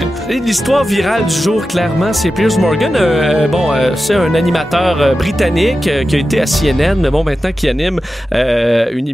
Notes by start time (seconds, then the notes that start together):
0.00 C4 F4 A#4 F5
0.18 D2 C4 E4 A4 C5
0.38 D2 C4 F4 A#4
0.58 E1 E2 B3 E4 G#4 B4 G#5
0.78 E1 E2 B3 D4 A4
0.97 E1 E2 B3 E4 F#4 B4 F#5
1.16 E1 E2 B3 E4 B4 E5
1.37 E1 E2 B3 D4 A4
1.46 D4 D5
1.55 E1 E2 B3 C#4 E4 B4 C#5
1.75 A1 A2 A3 E4 C5 E5
1.96 A3 E4 C5
2.15 A3 E4 A4 C5 A5
2.34 A1 A2 A3 E4 A4 C5 A5
2.55 A3 E4 C5
2.75 A3 E4 C5
2.93 D2 D3 A3 F#4 D5 F#5
3.14 A3 F#4 D5
3.33 A3 F#4 G#4 D5 G#5
3.52 D2 A3 F#4 A4 D5 E5 A5
3.72 A3 F#4 D5
3.92 A3 F#4 C#5 D5
4.11 E1 E2 G#3 B3 E4 B4
4.32 G#3 E4 B4
4.51 G#3 E4 F#4 B4 F#5
4.71 E1 E2 G#3 E4 G#4 B4 E5
4.91 G#3 D4 E4 B4 D5
5.11 G#3 C#4 E4 B4 C#5
5.31 D2 D3 A3 D4 F#4 D5 F#5
5.47 D3
5.52 D3 A3 F#4 F#5
5.63 D3
5.70 D3 A3 F#4 F#5
5.77 D3
5.85 D3
5.91 D2 D3 A3 F#4 F#5
6.00 D3
6.08 D3
6.13 D3 A3 F#4 F#5
6.23 D3
6.30 D3 A3 F#4 F#5
6.38 D3
6.51 D2 D3 D4 F#4 A4 D5 F#5, concert bass drum, crash